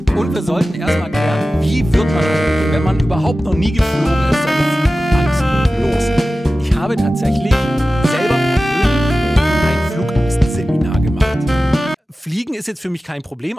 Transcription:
0.07 fingered electric bass F2, tine electric piano D#3 G3 A3 D4 F4, kick, closed hi-hat
0.35 closed hi-hat
0.48 fingered electric bass F3
0.61 snare, closed hi-hat
0.74 tine electric piano D#3 G3 A3 D4 F4
0.87 fingered electric bass F2, tenor saxophone D#3, hollow-body jazz guitar C4, closed hi-hat
1.13 fingered electric bass A2, tenor saxophone D3, hollow-body jazz guitar A3, closed hi-hat
1.40 tine electric piano D#3 G3 A3 D4 G4, closed hi-hat
1.54 fingered electric bass D#2
1.68 closed hi-hat
1.80 fingered electric bass A#1
1.93 fingered electric bass D#2, tine electric piano D#3 G3 D4 F4 A4, tenor saxophone D#3, hollow-body jazz guitar A#3, kick, snare
2.08 snare
2.20 fingered electric bass G2, snare
2.34 snare
2.47 fingered electric bass D#2, high tom
2.59 tine electric piano D#3 G3 D4 G4 A4, high tom
2.74 mid tom
2.86 fingered electric bass A#1, mid tom
3.00 kick, mid tom
3.13 fingered electric bass D#3, mid tom
3.25 tine electric piano D#3 G3 A3 D4 G4, mid tom
3.39 muted fingered electric bass stroke, floor tom
3.52 fingered electric bass D#2, floor tom
3.65 muted fingered electric bass stroke, floor tom
3.78 fingered electric bass D2, tenor saxophone A3, kick, crash
3.92 tine electric piano D3 F3 A3 C4 F4, fingered electric bass D3
4.05 fingered electric bass C2, tenor saxophone C4, snare, closed hi-hat
4.32 tenor saxophone D4, snare, closed hi-hat
4.47 tenor saxophone D#4
4.59 fingered electric bass D3, snare, closed hi-hat
4.85 tine electric piano D3 F3 A3 C4 F4, tenor saxophone F4, kick, snare, closed hi-hat
4.99 muted fingered electric bass stroke
5.11 fingered electric bass C2, tine electric piano D3 F3 A3 C4 D4, kick, closed hi-hat
5.27 tenor saxophone D4
5.38 tenor saxophone C4, closed hi-hat
5.53 fingered electric bass C2
5.65 fingered electric bass G1, tenor saxophone A#3, kick, closed hi-hat
5.77 fingered electric bass F1, tine electric piano D3 G3 A#3 F4 A4
5.92 fingered electric bass G1, closed hi-hat
6.18 snare, closed hi-hat
6.45 fingered electric bass D2, snare, closed hi-hat
6.70 tine electric piano D3 G3 A3 A#3 F4, kick, closed hi-hat
6.85 muted fingered electric bass stroke
6.96 fingered electric bass G2, tine electric piano D3 G3 A3 A#3 G4 G5, closed hi-hat
7.12 muted fingered electric bass stroke
7.23 fingered electric bass D2, tine electric piano F5, closed hi-hat
7.38 muted fingered electric bass stroke
7.51 fingered electric bass C2, tenor saxophone C4, kick, closed hi-hat
7.63 fingered electric bass C3, tine electric piano D#3 A#3 C4 D4 F4
7.77 fingered electric bass A#1, tenor saxophone C4, snare, closed hi-hat
8.04 tenor saxophone D4, snare, closed hi-hat
8.18 tenor saxophone F4
8.30 fingered electric bass C3, closed hi-hat
8.55 tine electric piano D#3 A#3 C4 D4 G4, tenor saxophone G4, kick, closed hi-hat
8.70 muted fingered electric bass stroke
8.83 fingered electric bass A#1, tine electric piano D#3 A#3 C4 D4 G4, tenor saxophone D4, kick, snare, closed hi-hat
9.10 tenor saxophone F4, snare, closed hi-hat
9.23 fingered electric bass D2
9.36 fingered electric bass D#2, tenor saxophone D#4, kick, closed hi-hat
9.49 fingered electric bass D2, tine electric piano D#3 G3 A#3 F4 D5
9.62 fingered electric bass D#2, high tom
9.76 high tom
9.90 tenor saxophone A#3
10.02 mid tom
10.15 fingered electric bass A#1, mid tom
10.41 tine electric piano D#3 G3 A#3 D4 F4, kick, snare
10.54 muted fingered electric bass stroke, mid tom
10.68 tine electric piano D#3 G3 A#3 D4 F4, fingered electric bass D#3
10.81 muted fingered electric bass stroke, floor tom
10.94 fingered electric bass A#1, floor tom
11.07 muted fingered electric bass stroke, floor tom
11.20 fingered electric bass D2, tenor saxophone A3, kick, closed hi-hat
11.34 fingered electric bass D3, tine electric piano D3 F3 A3 C4 F4
11.47 fingered electric bass C2, tenor saxophone C4, snare, closed hi-hat
11.73 tenor saxophone D4, snare, closed hi-hat
11.87 tenor saxophone D#4

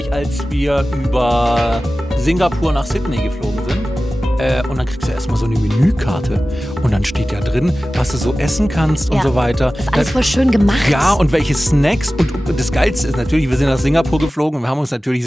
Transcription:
Already playing: ambient pad A3 B3 D4
0.00 log drum bass B1, marimba D4 A4 C#5, synth pluck C#5
0.13 shaker
0.24 log drum bass B1, open hi-hat, high conga, shaker
0.40 cross-stick, shaker
0.51 kick, shaker
0.66 shaker
0.78 log drum bass B1, marimba D4 A4 C#5, open hi-hat, high conga, low conga, shaker
0.93 cross-stick, shaker
1.04 marimba D4 A4 C#5, kick, low conga, shaker
1.20 shaker
1.31 log drum bass A1, open hi-hat, high conga, shaker
1.45 marimba D4 A4 C#5, snare, shaker
1.57 log drum bass B1, synth pluck B4, kick, clap, low conga, shaker
1.72 cross-stick, snare, high conga, shaker
1.84 log drum bass D2, marimba D4 A4 C#5, open hi-hat, high conga, shaker
1.99 cross-stick, shaker
2.11 log drum bass G#1, ambient pad G#3 B3 D#4 F#4 A#4, marimba B3 F#4 A#4, synth pluck C#5, kick, low conga, shaker
2.25 shaker
2.37 open hi-hat, high conga, shaker
2.52 log drum bass G#1, cross-stick, shaker
2.63 synth pluck D#5, kick, shaker
2.78 shaker
2.90 log drum bass F#1, marimba B3 F#4 A#4, cross-stick, open hi-hat, high conga, low conga, shaker
3.05 cross-stick, shaker
3.17 marimba B3 F#4 A#4, synth pluck D#5, kick, low conga, shaker
3.32 shaker
3.43 log drum bass G#1, open hi-hat, high conga, shaker
3.58 marimba B3 F#4 A#4, cross-stick, shaker
3.70 log drum bass G#1, synth pluck C#5, kick, clap, low conga, shaker
3.85 cross-stick, high conga, shaker
3.96 log drum bass A1, ambient pad A3 C4 G4, marimba C4 G4 B4, open hi-hat, high conga, shaker
4.11 log drum bass G#1, shaker
4.23 log drum bass A1, marimba C4 G4 B5, synth pluck C5, kick, low conga, shaker
4.37 shaker
4.49 log drum bass A1, open hi-hat, high conga, shaker
4.64 cross-stick, shaker
4.76 kick, shaker
4.90 shaker
5.02 log drum bass A1, marimba C4 G4 B4, cross-stick, open hi-hat, high conga, low conga, shaker
5.18 cross-stick, shaker
5.29 log drum bass A2, marimba C4 G4 B5, kick, low conga, shaker
5.44 shaker
5.55 log drum bass A1, open hi-hat, high conga, shaker
5.70 marimba C4 G4 B4, snare, shaker
5.82 log drum bass C2, kick, high tom, low conga, shaker
5.97 log drum bass B1, high conga, shaker
6.09 marimba C4 G4 B4, mid tom, open hi-hat, high conga, shaker
6.24 log drum bass A1, floor tom, shaker
6.34 log drum bass C#2, ambient pad C#3 E3 G#3 B3 D#5, tine electric piano G#3 C#4 D#4 E4 B4, marimba E4 B4 D#5, kick, shaker
6.50 shaker
6.61 open hi-hat, high conga, shaker
6.77 log drum bass C#2, cross-stick, shaker
6.88 kick, shaker
7.03 shaker
7.15 log drum bass B1, marimba E4 B4 D#5, cross-stick, open hi-hat, high conga, low conga, shaker
7.30 cross-stick, shaker
7.41 marimba E4 B4 D#5, kick, low conga, shaker
7.57 shaker
7.68 log drum bass C#2, open hi-hat, high conga, shaker
7.83 marimba E4 B4 D#5, cross-stick, shaker
7.95 log drum bass C#2, kick, clap, low conga, shaker
8.10 cross-stick, high conga, shaker
8.20 log drum bass B1, ambient pad D3 A3, tine electric piano A3 C#4 D4 F#4 B4, marimba D4 A4 C#5, open hi-hat, high conga, shaker
8.36 log drum bass A1, shaker
8.48 log drum bass B1, marimba D4 A4 C#5, kick, shaker
8.62 shaker
8.74 log drum bass B1, open hi-hat, high conga, shaker
8.89 cross-stick, shaker
9.00 kick, shaker
9.15 shaker
9.27 log drum bass B1, marimba D4 A4 C#5, open hi-hat, high conga, low conga, shaker
9.42 cross-stick, shaker
9.54 marimba D4 A4 C#5, kick, low conga, shaker
9.69 shaker
9.80 log drum bass A1, open hi-hat, high conga, shaker
9.95 marimba D4 A4 C#5, snare, shaker
10.07 log drum bass B1, kick, clap, low conga, shaker
10.22 cross-stick, snare, high conga, shaker
10.34 log drum bass D2, marimba D4 A4 C#5, open hi-hat, high conga, shaker
10.48 cross-stick, shaker
10.59 log drum bass G#1, tine electric piano G#3 B3 D#4 F#4 A#4, ambient pad G#3 B3 D#4 F#4 A#4, marimba B3 F#4 A#4, kick, shaker
10.75 shaker
10.86 open hi-hat, high conga, shaker
11.01 log drum bass G#1, cross-stick, shaker
11.13 kick, shaker
11.27 shaker
11.40 log drum bass F#1, marimba B3 F#4 A#4, cross-stick, open hi-hat, high conga, low conga, shaker
11.55 cross-stick, shaker
11.66 marimba B3 F#4 A#4, kick, low conga, shaker
11.82 shaker
11.93 log drum bass G#1, open hi-hat, high conga, shaker
12.07 marimba B3 F#4 A#4, cross-stick, shaker
12.19 log drum bass G#1, kick, clap, low conga, shaker
12.34 cross-stick, high conga, shaker
12.45 log drum bass A1, tine electric piano A3 C4 E4 G4 A4, ambient pad A3 C4 G4, marimba C4 G4 B4, open hi-hat, high conga, shaker
12.55 tine electric piano B4
12.61 log drum bass G#1, shaker
12.72 log drum bass A1, marimba C4 G4 B4, kick, low conga, shaker
12.87 shaker
12.99 log drum bass A1, open hi-hat, high conga, shaker
13.14 cross-stick, shaker
13.25 kick, shaker
13.40 shaker
13.52 log drum bass A1, marimba C4 G4 B4, open hi-hat, high conga, low conga, shaker
13.67 cross-stick, shaker
13.79 marimba C4 G4 B4, kick, low conga, shaker
13.94 shaker
14.05 log drum bass G#1, open hi-hat, high conga, shaker
14.20 marimba C4 G4 B4, snare, shaker

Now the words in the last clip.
ich, als wir über Singapur nach Sydney geflogen sind. Äh, und dann kriegst du erstmal so eine Menükarte. Und dann steht ja drin, was du so essen kannst und Ja. so weiter. Ist alles voll schön gemacht. ja, und welche Snacks. Und das Geilste ist natürlich, wir sind nach Singapur geflogen und wir haben uns natürlich